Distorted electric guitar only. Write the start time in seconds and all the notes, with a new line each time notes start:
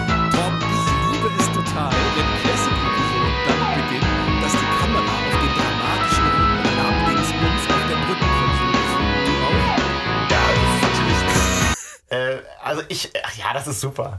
0.08 A2 E3
0.35 A2 E3
0.61 A2 E3
0.87 A2 E3
1.13 A2 E3
1.39 A2 E3
1.65 A2 E3
1.90 G#2 D#3 G#3 B3 D#4
2.43 G#2 D#3 G#3 B3 D#4
2.70 G#3 B3 D#4
3.22 G#3 B3 D#4
3.49 D#3 G#3 B3 D#4
4.01 G#2 D#3 G#3 B3 D#4
4.54 G#2 D#3 G#3 B3 D#4
4.80 G#3 B3 D#4
5.32 G#3 B3 D#4
5.59 D#3 G#3 B3 D#4
6.11 G#2 E3 G#3 B3
6.64 G#2 E3 G#3 B3
6.91 G#3 B3
7.44 G#3 B3
7.68 E3 G#3 B3
8.20 C#3 G#3 C#4
8.71 C#3 G#3 C#4
9.00 G#3 C#4
9.53 G#3 C#4
9.78 C#3 G#3 C#4
10.30 B2 D#3 F#3 B3 D#4 B4
10.83 F#3 B3 D#4 B4
11.09 F#3 B3 D#4 B4
11.35 B2 D#3 F#3 B3 D#4 B4
11.61 F#3 B3 D#4 B4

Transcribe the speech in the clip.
Torben, ich liebe es total, wenn Classic-Episoden damit beginnen, dass die Kamera auf den dramatischen roten Alarmdingsbums auf der Brückenkonsole zoomt. Du auch? Ja, also es ist natürlich. äh, also ich, ja, das ist super.